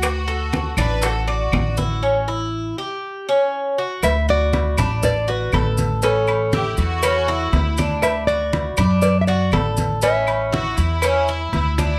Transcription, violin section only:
\new Staff \with { instrumentName = "Violin section" } { \time 4/4 \key d \major \tempo 4 = 120 fis'4. b'8 a'8 fis'4.~ | fis'8 r2. r8 | r1 | r4 g'8 fis'4. e'8. r16 |
r1 | r4 fis'8 e'4. e'8 e'8 | }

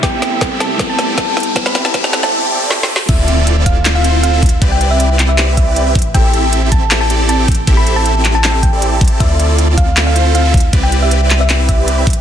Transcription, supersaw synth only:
\new Staff \with { instrumentName = "Supersaw synth" } { \time 4/4 \key a \minor \tempo 4 = 157 <c' e' g' a' e''>8 <c' e' g' a' e''>8. <c' e' g' a' e''>4 <c' e' g' a' g''>16 <c' e' g' a' d''>8. <c' e' g' a' g''>16 r8 | <c' e' g' a' e''>8 <c' e' g' a' e''>8. <c' e' g' a' e''>4 <c' e' g' a' g''>16 <c' e' g' a' d''>8. <c' e' g' a' g''>16 r8 | <c' e' f' a' d''>8 <c' e' f' a' d''>8. <c' e' f' a' d''>4 <c' e' f' a' e''>16 <c' e' f' a' c''>8. <c' e' f' a' e''>16 r8 | <c' e' g' b' d''>8 <c' e' g' b' d''>8. <c' e' g' b' d''>4 <c' e' g' b' e''>16 <c' e' g' b' d''>8. <c' e' g' b' e''>16 r8 |
<c' e' g' a' e''>8 <c' e' g' a' e''>8. <c' e' g' a' e''>4 <c' e' g' a' g''>16 <c' e' g' a' d''>8. <c' e' g' a' g''>16 r8 | <c' e' g' a' e''>8 <c' e' g' a' e''>8. <c' e' g' a' e''>4 <c' e' g' a' g''>16 r16 <c' e' g' a' d''>8 <c' e' g' a' a''>8. | <c' e' f' a' d''>8 <c' e' f' a' d''>8. <c' e' f' a' d''>4 <c' e' f' a' e''>16 <c' e' f' a' c''>8. <c' e' f' a' e''>16 r8 | <c' e' g' b' d''>8 <c' e' g' b' d''>8. <c' e' g' b' d''>4 <c' e' g' b' e''>16 <c' e' g' b' d''>8. <c' e' g' b' e''>16 r8 | }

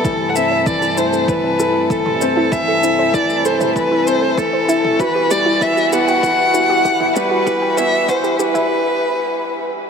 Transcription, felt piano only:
\new Staff \with { instrumentName = "Felt piano" } { \clef bass \time 4/4 \key a \dorian \tempo 4 = 97 e8 c'8 e8 e'8 e8 a'8 e8 c'8 | e8 e'8 e8 a'8 e8 c'8 e8 e'8 | e8 g8 e8 b8 e8 e'8 e8 g8 | e8 b8 e8 e'8 r2 | }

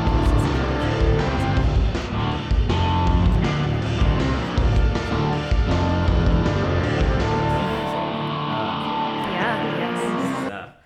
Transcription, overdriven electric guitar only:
\new Staff \with { instrumentName = "Overdriven electric guitar" } { \clef bass \time 4/4 \key d \minor \tempo 4 = 160 <d, a, d>4 <d, a, d>8 <d, a, d>8 <d, a, d>4 <c g c'>8 <c g c'>8 | d,8 r4 <d, d>8 r4 <f, f>4~ | <f, f>8 d,8 <d d'>8 d,8 d,8 <d, d>8 <c c'>8 <bes, bes>8 | d,8 r4 <d, d>8 r4 <f, f>4 |
<e, e>4 <g, g>8 <f, f>8 <d, d>8 <c c'>8 <d, d>4 | <d, a, d>8 <d, a, d>8 <d, a, d>8 <d, a, d>8 <d, a, d>8 <d, a, d>8 <d, a, d>8 <d, a, d>8 | <d, a, d>8 <d, a, d>8 <d, a, d>8 <d, a, d>8 <bes, f bes>8 <bes, f bes>8 <c g c'>8 <c g c'>8 | }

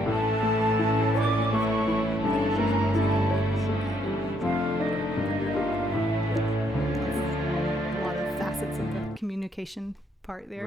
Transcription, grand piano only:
\new Staff \with { instrumentName = "Grand piano" } { \time 3/4 \key d \minor \tempo 4 = 80 a,8 a8 e'8 cis''8 a8 e8 | g,8 a8 e'8 cis''8 a8 g8 | f,8 <d' d''>8 g,8 <g' ees''>8 a,8 <e' cis''>8 | d,8 a8 f'8 a'8 a8 a,8 | }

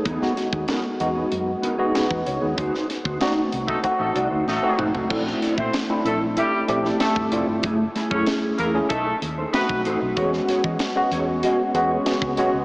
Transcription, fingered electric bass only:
\new Staff \with { instrumentName = "Fingered electric bass" } { \clef bass \time 4/4 \key bes \lydian \tempo 4 = 95 e,16 r8 dis,16 r8 e,8 fis,8 r8. e,16 cis,16 dis,16 | d,16 r8 d,16 r8 c,8 r16 a,,16 c,16 d,16 a,,16 r16 bes,,16 c,16 | bes,,8 r16 bes,16 r8 bes,,8. r16 bes,,8 r16 g,,16 f,,16 g,,16 | fis,,8 r16 fis,16 r8 e,8 b,,8 dis,8 r16 b,,16 a,,16 b,,16 |
e,8 r16 e16 r8 e,8. r16 e,8 r16 cis,16 b,,16 cis,16 | }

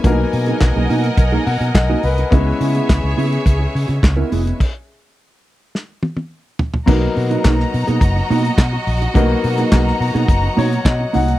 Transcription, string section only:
\new Staff \with { instrumentName = "String section" } { \time 4/4 \key b \major \tempo 4 = 106 << { gis''1~ | gis''1 | r1 | ais''1 |
ais''1 | } \\ { <ais' dis'' fis''>1 | <gis' cis'' e''>1 | r1 | <fis' dis'' fis''>1~ |
<fis' dis'' fis''>1 | } >> }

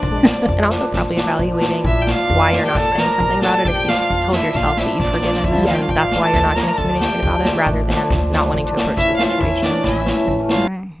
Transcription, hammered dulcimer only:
\new Staff \with { instrumentName = "Hammered dulcimer" } { \time 4/4 \tempo 4 = 135 <f bes d'>8 r16 <f bes d'>16 r8 <f bes d'>8 r8 <f bes d'>8 r16 <f bes d'>16 r8 | <f bes d'>8 r16 <f bes d'>16 r8 <f bes d'>8 r8 <f bes d'>8 r16 <f bes d'>16 r8 | <f bes d'>8 r16 <f bes d'>16 r8 <f bes d'>8 r8 <f bes d'>8 r16 <f bes d'>16 r8 | <f a d'>8 r16 <f a d'>16 r8 <f a d'>8 r8 <f a d'>8 r16 <f a d'>16 r8 |
<f a d'>8 r16 <f a d'>16 r8 <f a d'>8 r8 <f a d'>8 r16 <f a d'>16 r8 | <e a cis'>8 r16 <e a cis'>16 r8 <e a cis'>8 r8 <e a cis'>8 r16 <e a cis'>16 r8 | }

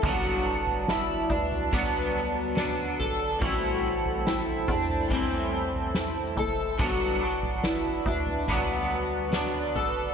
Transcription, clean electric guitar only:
\new Staff \with { instrumentName = "Clean electric guitar" } { \clef bass \time 4/4 \key g \major \tempo 4 = 71 <g, d fis b d'>2 <g, d fis b d'>4 <d fis b d'>4 | <a, e g c' e'>2 <a, e g c' e'>2 | <g, d fis b d'>8 <fis b d'>4. <g, d fis b d'>4 <d fis b d'>4 | }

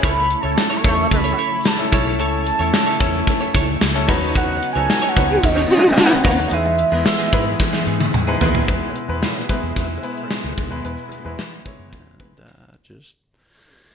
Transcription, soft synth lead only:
\new Staff \with { instrumentName = "Soft synth lead" } { \time 4/4 \key e \major \tempo 4 = 111 \tuplet 3/2 { b''4 a''8~ a''8 cis'''4 } b''4 a''4 | a''2 r2 | \tuplet 3/2 { fis''4 gis''8~ gis''8 fis''4 } dis''8 dis''8 fis''4 | e''2. r4 |
r1 | r1 | }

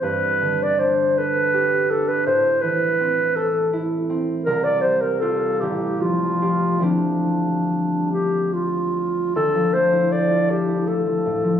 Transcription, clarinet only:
\new Staff \with { instrumentName = "Clarinet" } { \time 6/8 \key d \minor \tempo 4. = 53 b'8. d''16 c''8 b'4 a'16 b'16 | c''8 b'4 a'8 r4 | bes'16 d''16 c''16 bes'16 a'8 g'8 f'4 | d'4. g'8 f'4 |
a'8 c''8 d''8 g'8 a'4 | }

